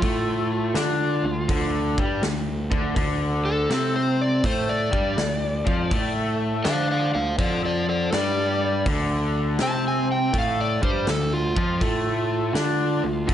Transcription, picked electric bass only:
0.02 A2
0.74 D3
1.23 D2
1.50 D2
1.98 G2
2.22 D2
2.72 D2
2.97 D2
3.70 C3
4.44 A2
4.93 G2
5.17 D2
5.67 F2
5.92 A2
6.66 D3
7.15 D2
7.38 F2
8.13 G2
8.86 D2
9.61 C3
10.33 A2
10.82 G2
11.08 D2
11.57 F2
11.82 A2
12.54 D3
13.04 D2
13.29 D2

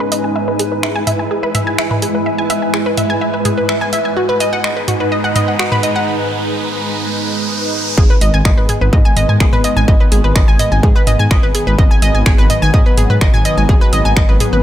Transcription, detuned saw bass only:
7.98 G#1
8.21 G#1
8.34 G#1
8.45 G#1
8.58 G#1
8.81 G#1
8.93 G#2
9.17 G#1
9.29 G#2
9.40 G#1
9.53 G#1
9.77 G#1
9.88 G#1
10.12 G#1
10.24 G#1
10.36 G#1
10.48 G#1
10.72 G#1
10.83 G#2
11.07 G#1
11.19 G#2
11.31 G#1
11.43 G#1
11.67 G#1
11.79 G#1
12.02 G#1
12.15 G#1
12.26 G#1
12.38 G#1
12.62 G#1
12.74 G#2
12.98 G#1
13.10 G#2
13.21 G#1
13.34 G#1
13.57 G#1
13.69 G#1
13.93 G#1
14.05 G#1
14.17 G#1
14.29 G#1
14.53 G#1

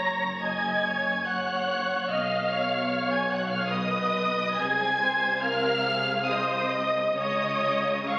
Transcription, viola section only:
Already playing: C#5
0.43 D#5
0.85 C#5
1.26 C#5
2.09 D#5
2.51 C#5
3.71 B4
4.60 G#4
5.02 C5
5.43 A#4
5.85 G#4
6.29 C5
6.72 D#5
7.18 C#5
8.08 F5

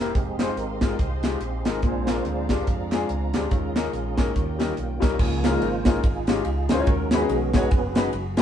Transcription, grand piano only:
0.39 G#3 D#4 F4 C5
0.82 G#3 D#4 F4 A#4
1.24 G#3 D#4 F4 G4
1.66 G#3 D#4 F4 A#4
1.84 A#2
2.06 G#3 D4 F4 A#4
2.50 G#3 D4 F4 G4
2.92 G#3 D4 F4 G#4
3.34 G#3 D4 F4 G4
3.51 D#3
3.76 G#3 C#4 D#4 A#4
4.17 G#3 C#4 D#4 A#4
4.36 D#3
4.59 G3 C#4 D#4 A#4
5.00 G3 C#4 D#4 A#4
5.20 C#3
5.44 G#3 C#4 D#4 F4 A#4
5.51 G#3 C#4 D#4 F4 A#4
5.86 G#3 C#4 D#4 F4 A#4
6.28 G#3 C#4 D#4 F4 G4
6.69 G#3 C#4 D#4 F4 C5
6.78 G#3 C#4 D#4 F4 C#5
6.88 D#3
7.12 G#3 C#4 D#4 F#4 B4
7.20 G#3 C#4 D#4 F#4 G#4
7.53 G#3 C#4 D#4 F#4 C#5
7.96 G#3 C#4 D#4 F#4 B4
8.37 G#3 C#4 D#4

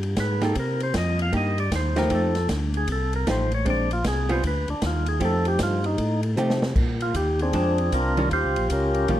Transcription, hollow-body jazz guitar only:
0.42 A#3 D#4 G4
1.33 A#3 D#4 G4
1.96 F3 A3 D#4 G4
2.10 F3 A3 D#4 G4
3.27 F3 A3 D#4 G4
3.65 G#3 C4 D4
4.29 G3 B3 F4 G#4
5.20 F3 A3 D#4 G4
6.37 F3 A3 D#4 G4
7.54 G#3 C4 D4
8.17 D#3 G3 C#4 F4
9.09 D#3 G3 C#4 F4

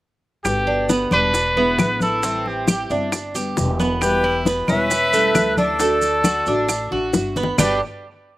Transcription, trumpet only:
0.44 G4
1.13 B4
2.02 A4
2.47 G4
4.02 G4
4.68 B4
5.58 A4
7.59 B4

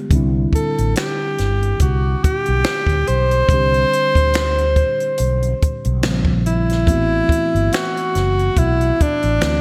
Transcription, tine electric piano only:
Already playing: D3 G3 G#3 B3 G4
0.09 D3 G3 D4
0.14 C4 E4
3.48 D3 G3 D4
3.52 C4 G4
6.02 C#3 F3 G3 A#3 C4
6.86 E3 A3 B3
6.90 C4 F#4
9.40 E3 A3 C4 D4 E4
9.50 F#4

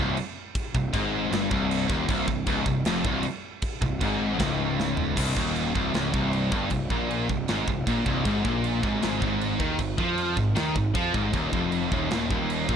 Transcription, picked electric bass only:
Already playing: C1
0.74 C1
0.93 G#1
1.31 G1
1.51 C1
1.89 D#1
2.09 C1
2.28 C1
2.47 C#1
2.66 C1
2.85 F1
3.05 C1
3.81 C1
4.01 G#1
4.40 C#1
5.17 C1
5.37 D#1
5.75 C1
5.94 C#1
6.14 C1
6.52 G1
6.71 C1
6.90 A#1
7.30 C1
7.49 G#1
7.68 C1
7.87 A#1
8.06 C1
8.25 G#1
8.45 A#1
8.83 G#1
9.03 G#1
9.22 G#1
9.60 D#2
9.79 G#1
9.98 F2
10.37 G#1
10.57 D#2
10.75 G#1
10.95 F2
11.14 G#1
11.34 D#1
11.53 F1
11.92 D#1
12.11 D#1
12.31 D#1
12.69 A#1

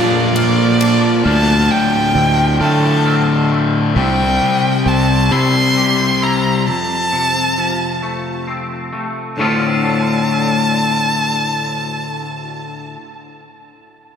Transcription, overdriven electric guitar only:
Already playing: A#2 F3 A#3
1.24 D2 A2 D3
2.60 D2 A2 D3
3.95 C3 G3 C4
5.31 C3 G3 C4

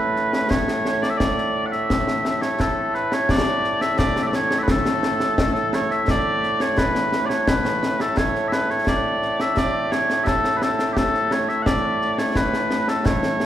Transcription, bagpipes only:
Already playing: A2 A3 B4
0.50 C#5
1.02 D5
1.10 E5
1.17 D5
1.66 F#5
1.72 E5
2.41 C#5
2.61 A4
2.95 B4
3.13 C#5
3.30 D5
3.81 E5
3.98 D5
4.22 E5
4.27 D5
4.35 C#5
4.58 E5
4.62 B4
4.70 A4
5.74 C#5
5.91 E5
6.10 D5
6.61 C#5
6.77 B4
7.26 C#5 D5
7.48 B4
8.01 A4
8.17 C#5
8.48 B4 E5
8.70 C#5
8.88 D5
9.41 E5
9.58 D5
9.92 C#5
10.23 A4 E5
10.57 B4
10.63 A4
10.92 G4
10.97 A4
11.32 C#5
11.49 E5
11.62 F#5
11.66 D5
12.18 C#5
12.36 B4
12.89 A4
13.06 C#5

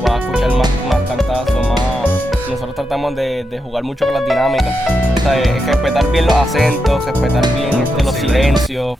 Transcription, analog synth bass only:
0.07 F#1
0.35 F#1
0.49 F#1
0.63 F#1
0.92 F#2
1.20 F#1
1.48 F#1
1.62 F#1
1.77 F#1
2.05 F#2
4.60 B1
4.88 B1
5.02 B1
5.16 B1
5.45 B2
5.73 B1
6.01 B1
6.16 B1
6.30 B1
6.58 B2
6.86 B1
7.15 B1
7.29 B1
7.43 B1
7.71 B2
8.00 B1
8.28 B1
8.42 B1
8.56 B1

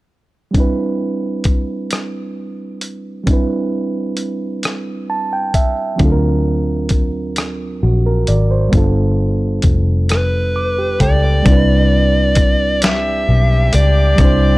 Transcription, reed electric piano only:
0.51 G3 C4
0.55 D4 E4
0.60 B4
3.24 G3 C4
3.28 D4 E4
3.33 B4
5.10 A5
5.33 G5
5.55 E5
5.96 F#3 C4
6.00 D4 F4
6.05 A4
6.12 A#4
7.83 F#4
8.06 A#4
8.28 D5
8.51 C5
8.69 G3 B3
8.73 D4 F4
8.77 A4
10.56 D6
10.78 G4
11.01 A4 G5
11.24 D5
11.43 G3 C4
11.47 D4 E4
11.52 B4
14.16 G3 C4
14.20 D4 E4
14.25 C5

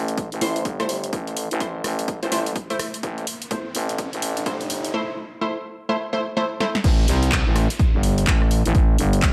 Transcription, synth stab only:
0.41 A3 E4 C5
0.80 A3 E4 C5
1.60 A3 E4 C5
2.23 A3 E4 C5
2.32 A3 E4 C5
2.70 A3 E4 C5
3.51 A3 E4 C5
4.46 A3 E4 C5
4.94 A3 E4 C5
5.41 A3 E4 C5
5.89 A3 E4 C5
6.13 A3 E4 C5
6.37 A3 E4 C5
6.60 A3 E4 C5

